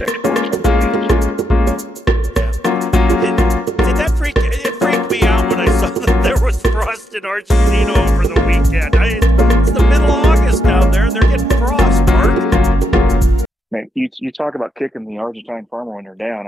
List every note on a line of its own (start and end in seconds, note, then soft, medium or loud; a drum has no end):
0.08 cross-stick medium
0.08 shaker medium
0.24 0.41 G#3 medium
0.24 0.41 A#3 medium
0.24 0.42 C#4 medium
0.24 0.42 F4 medium
0.24 0.32 A#4 medium
0.24 0.32 C#5 medium
0.24 shaker medium
0.36 cross-stick medium
0.36 shaker soft
0.53 0.61 F#4 medium
0.53 0.60 A#4 medium
0.53 shaker medium
0.64 1.06 G#3 medium
0.64 1.06 A#3 medium
0.64 1.06 C#4 medium
0.64 1.06 F4 loud
0.64 0.75 F4 medium
0.64 0.75 G#4 medium
0.64 kick loud
0.64 shaker medium
0.81 shaker medium
0.93 1.04 F#4 medium
0.93 1.03 A#4 medium
1.09 1.27 G#3 medium
1.09 1.27 A#3 medium
1.09 1.27 C#4 medium
1.09 1.27 F4 medium
1.09 1.18 F4 medium
1.09 1.17 G#4 medium
1.09 kick medium
1.09 cross-stick medium
1.09 shaker soft
1.22 shaker medium
1.39 1.46 F#4 medium
1.39 1.46 A#4 medium
1.39 shaker soft
1.50 1.71 G#3 medium
1.50 1.71 A#3 medium
1.50 1.71 C#4 medium
1.50 1.71 F4 medium
1.50 kick medium
1.67 1.75 A#4 medium
1.67 1.74 C#5 medium
1.67 shaker medium
1.79 shaker medium
1.96 shaker soft
2.07 2.18 F#4 medium
2.07 2.18 A#4 medium
2.07 kick medium
2.07 cross-stick medium
2.24 shaker soft
2.36 2.54 A#4 medium
2.36 2.53 C#5 medium
2.36 kick medium
2.36 cross-stick medium
2.36 shaker medium
2.53 shaker soft
2.65 2.85 F#3 medium
2.65 2.85 A#3 medium
2.65 2.85 C#4 medium
2.65 2.85 F4 medium
2.65 cross-stick medium
2.65 shaker soft
2.81 shaker medium
2.93 3.34 F#3 medium
2.93 3.34 A#3 medium
2.93 3.35 C#4 medium
2.93 3.35 F4 loud
2.93 kick loud
2.93 shaker medium
3.10 3.18 F4 medium
3.10 3.17 G#4 medium
3.10 shaker medium
3.22 3.33 F#4 medium
3.22 3.32 A#4 medium
3.38 3.56 F#3 medium
3.38 3.56 A#3 medium
3.38 3.56 C#4 medium
3.38 3.56 F4 medium
3.38 kick medium
3.38 cross-stick medium
3.38 shaker soft
3.50 shaker medium
3.67 3.75 F#4 medium
3.67 3.74 A#4 medium
3.67 shaker soft
3.79 3.99 F#3 medium
3.79 3.99 A#3 medium
3.79 3.99 C#4 medium
3.79 4.00 F4 medium
3.79 3.90 F4 medium
3.79 3.89 G#4 medium
3.79 kick medium
3.79 cross-stick medium
3.96 shaker medium
4.07 kick medium
4.07 shaker medium
4.24 shaker soft
4.36 4.47 F#4 medium
4.36 4.46 A#4 medium
4.36 kick medium
4.36 cross-stick medium
4.53 shaker soft
4.65 cross-stick medium
4.65 shaker medium
4.81 4.98 F#3 medium
4.81 4.99 A#3 medium
4.81 4.99 C#4 medium
4.81 4.99 F4 medium
4.81 4.89 A#4 medium
4.81 4.89 C#5 medium
4.81 shaker medium
4.93 cross-stick medium
4.93 shaker soft
5.10 5.18 F#4 medium
5.10 5.17 A#4 medium
5.10 shaker medium
5.22 5.63 F#3 medium
5.22 5.63 A#3 medium
5.22 5.63 C#4 medium
5.22 5.63 F4 loud
5.22 5.33 F4 medium
5.22 5.32 G#4 medium
5.22 kick loud
5.22 shaker medium
5.38 shaker medium
5.50 5.61 F#4 medium
5.50 5.61 A#4 medium
5.50 shaker medium
5.67 5.84 F#3 medium
5.67 5.84 A#3 medium
5.67 5.84 C#4 medium
5.67 5.85 F4 medium
5.67 5.75 F4 medium
5.67 5.74 G#4 medium
5.67 kick medium
5.67 cross-stick medium
5.67 shaker soft
5.79 shaker medium
5.96 6.04 F#4 medium
5.96 6.03 A#4 medium
5.96 shaker soft
6.07 6.28 F#3 medium
6.07 6.28 A#3 medium
6.07 6.28 C#4 medium
6.07 6.28 F4 medium
6.07 kick medium
6.07 cross-stick medium
6.07 shaker medium
6.24 6.32 A#4 medium
6.24 6.32 C#5 medium
6.24 shaker medium
6.36 kick medium
6.36 shaker medium
6.53 shaker soft
6.65 6.75 F#4 medium
6.65 6.75 A#4 medium
6.65 kick medium
6.65 cross-stick medium
6.65 shaker soft
6.81 shaker soft
7.50 7.83 A#1 loud
7.50 7.91 G#3 loud
7.50 11.75 G#3 medium
7.50 7.92 A#3 medium
7.50 11.75 A#3 medium
7.50 11.75 C#4 medium
7.50 7.92 C#4 medium
7.50 7.92 F4 loud
7.50 kick loud
7.50 crash medium
7.50 shaker medium
7.67 7.75 F4 medium
7.67 7.74 G#4 medium
7.67 shaker medium
7.79 7.90 F#4 medium
7.79 7.89 A#4 medium
7.95 8.25 G#1 medium
7.95 8.13 G#3 medium
7.95 8.13 A#3 medium
7.95 8.13 C#4 medium
7.95 8.13 F4 medium
7.95 kick medium
7.95 cross-stick medium
7.95 shaker soft
8.07 shaker medium
8.24 8.32 F#4 medium
8.24 8.32 A#4 medium
8.24 shaker soft
8.36 8.78 G#1 medium
8.36 8.56 G#3 medium
8.36 8.56 A#3 medium
8.36 8.57 C#4 medium
8.36 8.57 F4 medium
8.36 8.47 F4 medium
8.36 8.46 G#4 medium
8.36 kick medium
8.36 cross-stick loud
8.53 shaker medium
8.65 kick medium
8.65 shaker medium
8.82 shaker soft
8.93 9.14 A#1 medium
8.93 9.04 F#4 medium
8.93 9.03 A#4 medium
8.93 kick medium
8.93 cross-stick medium
9.10 shaker soft
9.22 9.52 A#1 loud
9.22 cross-stick medium
9.22 shaker medium
9.38 9.56 G#3 medium
9.38 9.56 A#3 medium
9.38 9.56 C#4 medium
9.38 9.56 F4 medium
9.38 9.46 A#4 medium
9.38 9.46 C#5 medium
9.38 shaker medium
9.50 9.71 G#1 medium
9.50 cross-stick medium
9.50 shaker medium
9.67 9.75 F#4 medium
9.67 9.75 A#4 medium
9.67 shaker medium
9.79 10.12 A#1 loud
9.79 10.20 G#3 medium
9.79 10.20 A#3 medium
9.79 10.20 C#4 medium
9.79 10.20 F4 loud
9.79 9.90 F4 medium
9.79 9.89 G#4 medium
9.79 kick loud
9.79 shaker medium
9.95 shaker medium
10.08 10.18 F#4 medium
10.08 10.18 A#4 medium
10.24 10.54 A#1 medium
10.24 10.41 G#3 medium
10.24 10.41 A#3 medium
10.24 10.41 C#4 medium
10.24 10.42 F4 medium
10.24 10.32 F4 medium
10.24 10.32 G#4 medium
10.24 kick medium
10.24 cross-stick medium
10.24 shaker soft
10.36 shaker medium
10.53 10.61 F#4 medium
10.53 10.60 A#4 medium
10.53 shaker soft
10.64 11.06 G#1 medium
10.64 10.85 G#3 medium
10.64 10.85 A#3 medium
10.64 10.85 C#4 medium
10.64 10.85 F4 medium
10.64 kick loud
10.81 10.89 A#4 medium
10.81 10.89 C#5 medium
10.81 shaker medium
10.93 shaker medium
11.10 shaker soft
11.22 11.43 A#1 medium
11.22 11.33 F#4 medium
11.22 11.32 A#4 medium
11.22 kick medium
11.22 cross-stick loud
11.38 shaker medium
11.50 11.68 A#4 medium
11.50 11.68 C#5 medium
11.50 kick medium
11.50 cross-stick medium
11.50 shaker medium
11.67 shaker medium
11.79 12.33 F#1 loud
11.79 11.99 F#3 medium
11.79 13.45 F#3 medium
11.79 11.99 A#3 medium
11.79 11.99 C#4 medium
11.79 13.45 F4 medium
11.79 12.00 F4 medium
11.79 13.45 A#4 medium
11.79 cross-stick medium
11.79 shaker medium
11.96 shaker medium
12.07 12.49 F#3 medium
12.07 12.49 A#3 medium
12.07 12.49 C#4 medium
12.07 12.49 F4 loud
12.07 kick loud
12.07 shaker medium
12.24 12.32 F4 medium
12.24 12.32 G#4 medium
12.24 shaker medium
12.36 12.47 F#4 medium
12.36 12.46 A#4 medium
12.52 12.82 F#1 medium
12.52 12.70 F#3 medium
12.52 12.70 A#3 medium
12.52 12.70 C#4 medium
12.52 12.70 F4 medium
12.52 kick loud
12.52 cross-stick medium
12.52 shaker soft
12.64 shaker medium
12.81 12.89 F#4 medium
12.81 12.89 A#4 medium
12.81 shaker soft
12.93 13.35 F1 loud
12.93 13.14 F#3 medium
12.93 13.14 A#3 medium
12.93 13.14 C#4 medium
12.93 13.14 F4 medium
12.93 13.04 F4 medium
12.93 13.03 G#4 medium
12.93 kick loud
12.93 cross-stick medium
13.10 shaker medium
13.22 kick medium
13.22 shaker medium
13.38 shaker soft